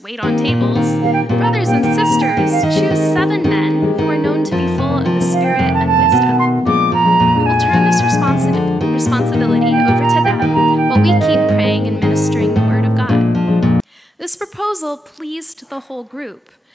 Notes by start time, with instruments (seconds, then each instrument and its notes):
0.23 nylon-string guitar D#3 A#3 C4 G4
0.48 nylon-string guitar A#2
0.60 nylon-string guitar A#3 C4 G4
0.75 nylon-string guitar A#2 D#3
1.02 nylon-string guitar A#3 C4 G4, flute F5
1.13 flute G5
1.29 nylon-string guitar A#2 D#3 A#3 C4 G4
1.42 flute A#5
1.66 nylon-string guitar A#3 C4 G4, flute G5
1.82 nylon-string guitar A#2 D#3, flute G5
1.96 flute A#5
2.09 nylon-string guitar A#3 C4 G4
2.21 flute G5
2.37 nylon-string guitar D#3 G#3 C4 G4
2.51 flute F5
2.63 nylon-string guitar D#3, flute D#5
2.75 nylon-string guitar G#3 C4 G4
2.91 nylon-string guitar D#3
3.16 nylon-string guitar G#3 C4 G4
3.44 nylon-string guitar D#3 G#3 C4 G4
3.82 nylon-string guitar G#3 C4 G4
3.98 nylon-string guitar D#3
4.23 nylon-string guitar G#3 C4 G4
4.51 nylon-string guitar F2 D#3 F3 A3 C4
4.78 nylon-string guitar C3
4.89 nylon-string guitar D#3 A3 C4
5.05 nylon-string guitar C3 F3
5.19 nylon-string guitar D#3 A3 C4
5.32 flute F5
5.44 flute G5
5.59 nylon-string guitar F2 C3 D#3 A3 C4
5.74 flute A5
5.86 flute A5
5.97 nylon-string guitar D#3 A3 C4
6.12 nylon-string guitar B2
6.27 nylon-string guitar D#3 A3
6.38 flute C6
6.65 nylon-string guitar A#2 F3 G#3 D4, flute D6
6.92 nylon-string guitar F3, flute A#5
7.04 nylon-string guitar F3 G#3 D4
7.20 nylon-string guitar F2 A#2
7.34 nylon-string guitar F3 G#3 D4
7.45 flute G#5
7.72 nylon-string guitar A#2 F3 G#3 D4
7.99 nylon-string guitar A#2
8.11 nylon-string guitar F3 G#3 D4
8.27 nylon-string guitar F2 C3
8.41 nylon-string guitar F3 G#3 D4
8.53 nylon-string guitar D3
8.81 nylon-string guitar D#3 A#3 D#4 G4
9.06 nylon-string guitar A#2
9.18 nylon-string guitar A#3 D#4 G4
9.34 nylon-string guitar A#2 D#3
9.48 nylon-string guitar A#3 D#4 G4
9.60 flute F5
9.71 flute G5
9.88 nylon-string guitar A#2 D#3 A#3 D#4 G4
10.00 flute A#5
10.24 nylon-string guitar A#3 D#4 G4, flute G5
10.39 nylon-string guitar A#2 D#3, flute G5
10.53 nylon-string guitar A#3 D#4 G4, flute A#5
10.76 flute G5
10.95 nylon-string guitar G#2 D#3 G#3 C4
11.07 flute F5
11.19 nylon-string guitar D#3, flute D#5
11.33 nylon-string guitar D#3 G#3 C4
11.49 nylon-string guitar G#2 D#3
11.63 nylon-string guitar D#3 G#3 C4
12.02 nylon-string guitar G#2 D#3 G#3 C4
12.40 nylon-string guitar D#3 G#3 C4
12.56 nylon-string guitar A2 D#3
12.70 nylon-string guitar D#3 G#3 C4
13.09 nylon-string guitar A#2 F3 G#3 D4
13.35 nylon-string guitar F3
13.47 nylon-string guitar F3 G#3 D4
13.62 nylon-string guitar F2 A#2